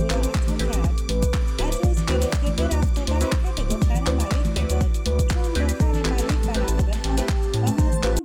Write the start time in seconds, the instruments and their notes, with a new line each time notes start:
Already playing: analog synth pad A3 C4 G4 A4, soft synth lead C5, string machine D6
0.10 analog synth bass A1, synth stab C4 E4 G4 B4, clap, closed hi-hat, open hi-hat
0.23 soft synth lead C5, closed hi-hat, cabasa
0.35 kick, snare, clap, closed hi-hat, cabasa
0.47 closed hi-hat, high conga, low conga, cabasa
0.59 analog synth bass A1, synth stab C4 E4 G4 B4, closed hi-hat, open hi-hat
0.73 analog synth bass A1, closed hi-hat, cabasa
0.84 kick, closed hi-hat, cabasa
0.98 closed hi-hat, cabasa
1.08 analog synth bass A1, soft synth lead B4, closed hi-hat, open hi-hat, high conga
1.22 kick, closed hi-hat, cabasa
1.34 kick, snare, clap, closed hi-hat, cabasa
1.48 cabasa
1.58 analog synth bass D1, synth stab C4 E4 F#4 B4, analog synth pad E4 F#4, closed hi-hat, open hi-hat
1.72 closed hi-hat, cabasa
1.83 soft synth lead D5, kick, closed hi-hat, cabasa
1.97 snare, low conga, cabasa
2.08 analog synth bass D2, synth stab C4 E4 F#4 B4, clap, closed hi-hat, open hi-hat
2.22 soft synth lead D5, snare, closed hi-hat, cabasa
2.33 kick, snare, clap, closed hi-hat, cabasa
2.46 closed hi-hat, high conga, low conga, cabasa
2.58 analog synth bass D2, synth stab C4 E4 F#4 B4, snare, closed hi-hat, open hi-hat
2.71 analog synth bass D2, closed hi-hat, cabasa
2.83 kick, closed hi-hat, cabasa
2.96 snare, closed hi-hat, high conga, cabasa
3.07 analog synth bass D2, soft synth lead C5, snare, closed hi-hat, open hi-hat
3.21 synth stab C4 E4 F#4 B4, snare, closed hi-hat, cabasa
3.32 kick, snare, clap, closed hi-hat, cabasa
3.46 cabasa
3.57 analog synth bass D1, analog synth pad D5, closed hi-hat, open hi-hat
3.70 closed hi-hat, high conga, cabasa
3.82 soft synth lead D5, kick, open hi-hat, cabasa
3.94 low conga, cabasa
4.06 analog synth bass D2, synth stab C4 E4 F#4 B4, clap, closed hi-hat, open hi-hat
4.20 soft synth lead D5, closed hi-hat, cabasa
4.31 kick, snare, clap, closed hi-hat, cabasa
4.44 closed hi-hat, high conga, low conga, cabasa
4.56 analog synth bass D2, synth stab C4 E4 F#4 B4, closed hi-hat, open hi-hat
4.70 analog synth bass D2, closed hi-hat, cabasa
4.81 kick, closed hi-hat, cabasa
4.94 closed hi-hat, cabasa
5.06 analog synth bass D2, soft synth lead B4, closed hi-hat, open hi-hat, high conga
5.19 kick, closed hi-hat, cabasa
5.30 kick, snare, clap, closed hi-hat, cabasa
5.44 closed hi-hat, cabasa
5.55 analog synth bass D2, synth stab C4 E4 G4 B4, closed hi-hat, open hi-hat
5.69 closed hi-hat, cabasa
5.80 analog synth pad A3 C4 G4 B4, soft synth lead A4, string machine A5, kick, closed hi-hat, cabasa
5.93 snare, low conga, cabasa
6.05 analog synth bass A1, synth stab C4 E4 G4 B4, clap, closed hi-hat, open hi-hat
6.18 soft synth lead A4, snare, closed hi-hat, cabasa
6.30 kick, snare, clap, closed hi-hat, cabasa
6.43 closed hi-hat, high conga, low conga, cabasa
6.54 analog synth bass A1, synth stab C4 E4 G4 B4, snare, closed hi-hat, open hi-hat
6.68 analog synth bass A1, closed hi-hat, cabasa
6.79 kick, closed hi-hat, cabasa
6.93 snare, closed hi-hat, high conga, cabasa
7.04 analog synth bass A1, soft synth lead G4, snare, closed hi-hat, open hi-hat
7.17 synth stab C4 E4 G4 B4, snare, closed hi-hat, cabasa
7.29 kick, snare, clap, closed hi-hat, cabasa
7.43 cabasa
7.54 analog synth bass A2, closed hi-hat, open hi-hat
7.67 closed hi-hat, high conga, cabasa
7.78 soft synth lead C5, kick, open hi-hat, cabasa
7.92 low conga, cabasa
8.03 analog synth bass A1, synth stab C4 E4 G4 B4, clap, closed hi-hat, open hi-hat